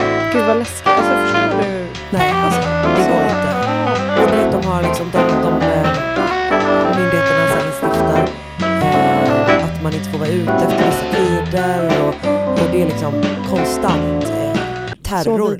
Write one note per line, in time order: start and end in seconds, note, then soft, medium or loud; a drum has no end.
0.00 0.29 A1 medium
0.00 0.17 D3 medium
0.00 0.17 A3 medium
0.00 0.17 C4 medium
0.00 0.36 E4 medium
0.00 0.17 F#4 medium
0.20 ride soft
0.29 0.62 G1 medium
0.29 ride medium
0.34 0.54 D4 medium
0.63 0.83 F1 loud
0.63 hi-hat pedal medium
0.63 ride medium
0.84 0.90 F1 soft
0.84 0.96 F3 medium
0.84 0.96 B3 medium
0.84 0.96 D4 medium
0.84 1.02 G4 loud
0.84 ride medium
0.96 1.29 G1 medium
0.96 1.47 G3 medium
0.96 1.47 A3 medium
0.96 1.47 B3 medium
0.96 1.47 D4 medium
0.96 1.48 F4 medium
0.96 ride medium
1.01 1.32 F4 loud
1.29 1.62 A1 medium
1.29 hi-hat pedal medium
1.29 ride medium
1.34 1.46 F4 medium
1.51 1.62 G3 medium
1.51 1.62 A3 medium
1.51 1.62 B3 medium
1.51 1.62 D4 medium
1.51 1.62 G4 loud
1.51 ride soft
1.62 1.95 B1 medium
1.62 ride medium
1.95 2.28 D2 loud
1.95 hi-hat pedal soft
1.95 ride medium
2.17 2.34 F#4 loud
2.17 kick medium
2.17 ride soft
2.28 2.61 F2 medium
2.28 2.51 G4 loud
2.28 ride medium
2.50 2.67 B3 medium
2.50 snare medium
2.61 2.94 E2 medium
2.61 hi-hat pedal medium
2.61 ride medium
2.65 2.87 D4 medium
2.83 3.26 F#3 medium
2.83 3.26 A3 medium
2.83 3.26 C4 medium
2.83 3.27 D4 medium
2.83 3.26 E4 medium
2.83 3.00 F4 loud
2.83 ride medium
2.94 3.27 D2 medium
2.94 ride medium
2.99 3.34 F#4 loud
3.27 3.60 F#2 loud
3.27 hi-hat pedal medium
3.27 ride medium
3.32 3.54 D4 medium
3.50 3.67 B3 medium
3.50 ride medium
3.61 3.94 A2 medium
3.61 ride medium
3.66 3.85 C4 medium
3.86 4.00 B3 medium
3.94 4.27 G2 medium
3.94 hi-hat pedal medium
3.94 ride medium
3.98 4.11 C4 medium
4.09 4.23 D4 loud
4.16 4.59 E3 medium
4.16 4.59 F#3 medium
4.16 4.59 A3 medium
4.16 4.59 C4 medium
4.16 4.60 C4 medium
4.16 4.59 E4 medium
4.16 4.59 F#4 medium
4.16 ride soft
4.22 4.31 B3 medium
4.28 4.60 F#2 medium
4.28 ride medium
4.32 4.44 A3 medium
4.50 kick medium
4.61 4.93 E2 loud
4.61 hi-hat pedal soft
4.61 ride medium
4.82 4.93 D#3 medium
4.82 4.94 A3 medium
4.82 4.94 C4 medium
4.82 ride soft
4.94 5.26 B1 medium
4.94 ride medium
5.15 5.58 D#3 medium
5.15 5.59 A3 medium
5.15 5.59 C4 medium
5.15 5.59 D#4 medium
5.15 5.59 F#4 loud
5.15 snare soft
5.27 5.59 D#2 medium
5.27 hi-hat pedal medium
5.27 ride medium
5.60 5.93 E2 medium
5.60 5.80 E3 medium
5.60 5.80 B3 medium
5.60 5.80 D4 medium
5.60 5.80 G4 medium
5.60 ride medium
5.84 5.98 C4 medium
5.84 snare medium
5.93 6.26 B1 loud
5.93 6.18 E4 medium
5.93 hi-hat pedal medium
5.93 ride medium
6.16 6.26 G3 medium
6.16 6.26 B3 medium
6.16 6.27 D4 medium
6.16 6.27 E4 medium
6.16 6.32 F4 loud
6.16 6.27 F#4 medium
6.16 ride medium
6.26 6.59 D2 medium
6.26 ride medium
6.30 6.50 F#4 loud
6.50 6.92 G3 medium
6.50 6.92 B3 medium
6.50 6.92 D4 medium
6.50 6.92 E4 medium
6.50 6.66 E4 medium
6.50 6.92 A4 medium
6.60 6.93 G1 medium
6.60 hi-hat pedal medium
6.60 ride medium
6.65 6.83 D4 medium
6.81 6.98 C4 medium
6.81 ride medium
6.93 7.26 A1 medium
6.93 7.94 C#4 loud
6.93 ride medium
7.26 7.38 B1 loud
7.26 hi-hat pedal medium
7.26 ride medium
7.37 7.48 A1 medium
7.48 7.59 G1 medium
7.48 7.59 A3 medium
7.48 7.60 B3 medium
7.48 7.60 C#4 medium
7.48 7.60 E4 medium
7.48 7.60 G4 medium
7.48 kick medium
7.48 ride medium
7.58 7.91 C#2 medium
7.58 ride medium
7.82 8.24 A3 medium
7.82 8.24 B3 medium
7.82 8.24 C#4 medium
7.82 8.25 E4 medium
7.82 8.25 G4 medium
7.92 8.25 E2 loud
7.92 hi-hat pedal medium
7.92 ride medium
8.15 8.25 D3 medium
8.15 8.26 A3 medium
8.15 8.25 C4 medium
8.15 8.26 F#4 medium
8.25 8.58 D2 loud
8.25 ride medium
8.58 8.91 F#2 loud
8.58 snare soft
8.58 hi-hat pedal medium
8.58 ride medium
8.62 8.82 E4 medium
8.81 9.30 F#4 loud
8.81 kick medium
8.81 ride medium
8.92 9.24 G2 medium
8.92 9.43 A3 medium
8.92 9.43 C4 medium
8.92 9.43 D4 medium
8.92 9.43 E4 medium
8.92 9.43 F#4 medium
8.92 ride medium
9.24 9.57 A2 medium
9.24 hi-hat pedal medium
9.24 ride medium
9.29 9.47 D4 medium
9.46 9.58 E3 medium
9.46 9.57 G3 medium
9.46 9.57 B3 medium
9.46 9.57 D4 medium
9.46 9.58 D4 medium
9.46 9.58 E4 medium
9.46 9.55 E4 loud
9.46 9.57 F#4 medium
9.46 9.58 G4 medium
9.46 9.58 B4 medium
9.46 ride medium
9.57 9.90 E2 loud
9.57 ride medium
9.91 10.23 G2 loud
9.91 hi-hat pedal medium
9.91 ride medium
10.13 ride medium
10.23 10.56 A2 medium
10.23 ride medium
10.47 10.89 G3 medium
10.47 10.89 B3 medium
10.47 10.89 C#4 medium
10.47 10.89 E4 medium
10.47 10.89 F#4 medium
10.57 10.89 B2 loud
10.57 hi-hat pedal medium
10.69 snare medium
10.78 11.21 D3 medium
10.78 11.21 A3 medium
10.78 11.22 C4 medium
10.78 11.22 F#4 medium
10.78 snare medium
10.90 11.23 D2 medium
10.90 11.01 F#4 medium
10.90 kick medium
10.90 crash medium
11.12 11.44 A4 loud
11.12 snare medium
11.12 ride medium
11.23 11.55 E2 loud
11.23 hi-hat pedal soft
11.45 ride soft
11.56 11.89 C2 medium
11.56 11.77 F#4 medium
11.56 ride medium
11.79 12.10 E4 medium
11.89 12.22 D2 medium
11.89 12.09 D3 medium
11.89 12.09 A3 medium
11.89 12.09 C4 medium
11.89 12.10 F#4 medium
11.89 snare medium
11.89 hi-hat pedal medium
11.89 ride medium
12.12 ride soft
12.23 12.55 G2 medium
12.23 13.16 F3 medium
12.23 12.25 C4 medium
12.23 13.16 D4 medium
12.23 12.35 D4 medium
12.23 ride medium
12.47 12.56 C4 medium
12.56 12.89 F2 loud
12.56 12.88 C4 medium
12.56 snare medium
12.56 hi-hat pedal medium
12.56 ride medium
12.88 13.21 A2 medium
12.88 13.00 B3 medium
12.88 ride medium
13.13 13.34 D4 medium
13.22 13.54 G2 medium
13.22 snare medium
13.22 hi-hat pedal medium
13.22 ride medium
13.37 13.45 B3 medium
13.44 ride soft
13.48 13.92 C4 medium
13.54 13.87 D2 medium
13.54 14.49 D3 medium
13.54 14.49 A3 medium
13.54 14.49 C4 medium
13.54 ride medium
13.59 14.50 F#4 medium
13.87 14.20 E2 loud
13.87 snare medium
13.87 hi-hat pedal soft
13.87 ride medium
13.92 14.24 D4 medium
14.21 14.54 A1 medium
14.21 14.54 E4 medium
14.21 ride medium
14.54 14.87 B1 medium
14.54 14.88 F#4 medium
14.54 snare medium
14.54 hi-hat pedal medium
14.54 ride medium
14.76 ride soft
14.87 14.93 A1 medium
14.87 ride medium